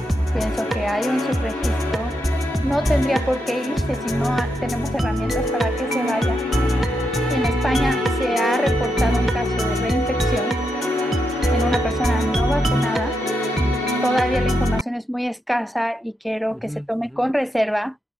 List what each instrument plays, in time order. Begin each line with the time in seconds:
Already playing: string section F#4
0.09 upright bass D2, string section D3 C#4 E4, kick, cabasa
0.27 cabasa
0.40 upright bass A1, cabasa
0.57 cabasa
0.71 kick, cross-stick, cabasa
0.88 cabasa
1.03 cabasa
1.19 cabasa
1.32 kick, cabasa
1.50 cabasa
1.63 upright bass D2, cabasa
1.80 cabasa
1.93 kick, cross-stick, cabasa
2.11 cabasa
2.24 upright bass D2, cabasa
2.41 cabasa
2.54 upright bass F#1, string section C#3 A3, kick, cabasa
2.72 cabasa
2.85 upright bass C#2, cabasa
3.02 cabasa
3.16 kick, cross-stick, cabasa
3.33 cabasa
3.47 cabasa
3.63 cabasa
3.77 upright bass C#2, kick, cabasa
3.93 cross-stick, cabasa
4.08 upright bass F#1, cabasa
4.25 cabasa
4.38 kick, cross-stick, cabasa
4.55 cabasa
4.69 cabasa
4.85 cabasa
4.99 upright bass B1, string section D3 B3 C#4 A4, marimba E4, synth texture F#4 F#5, kick, cabasa
5.16 cabasa
5.30 upright bass F#1, marimba B4, cabasa
5.47 cabasa
5.60 marimba A4, kick, cross-stick, cabasa
5.78 cabasa
5.91 marimba B3, cabasa
6.08 cabasa
6.22 marimba F#4, kick, cabasa
6.39 cabasa
6.52 upright bass B1, marimba E4, cabasa
6.69 cabasa
6.83 marimba B4, kick, cross-stick, cabasa
7.00 cabasa
7.13 upright bass B1, marimba A4, cabasa
7.30 cabasa
7.44 upright bass B1, string section G3 F#4, marimba B3, kick, cabasa
7.61 cabasa
7.75 upright bass F#1, marimba F#4, cabasa
7.92 cabasa
8.05 marimba E4, kick, cross-stick, cabasa
8.23 cabasa
8.36 marimba B4, cabasa
8.53 cabasa
8.66 upright bass F#1, marimba A4, kick, cabasa
8.83 cross-stick, cabasa
8.97 upright bass B1, marimba B3, cabasa
9.15 cabasa
9.28 marimba F#4, kick, cross-stick, cabasa
9.45 cabasa
9.59 marimba E4, cabasa
9.75 cabasa
9.89 upright bass D2, string section D3 C#4 E4, marimba B4, kick, cabasa
10.06 cabasa
10.20 upright bass A1, marimba A4, cabasa
10.37 cabasa
10.51 marimba B3, kick, cross-stick, cabasa
10.68 cabasa
10.82 marimba F#4, cabasa
10.98 cabasa
11.12 marimba E4, kick, cabasa
11.29 cabasa
11.43 upright bass D2, marimba B4, cabasa
11.60 cabasa
11.73 marimba A4, kick, cross-stick, cabasa
11.91 cabasa
12.04 upright bass D2, marimba B3, cabasa
12.21 cabasa
12.34 upright bass F#1, string section C#3 A3 F#4, marimba F#4, kick, cabasa
12.52 cabasa
12.65 upright bass C#2, marimba E4, cabasa
12.82 cabasa
12.95 marimba B4, kick, cross-stick, cabasa
13.13 cabasa
13.26 marimba A4, cabasa
13.43 cabasa
13.57 upright bass C#2, marimba B3, kick, cabasa
13.73 cross-stick, cabasa
13.87 marimba B3, cabasa
14.05 cabasa
14.18 marimba F#4, kick, cross-stick, cabasa
14.34 upright bass F#1, marimba F#3, cabasa
14.48 marimba E4, cabasa
14.66 cabasa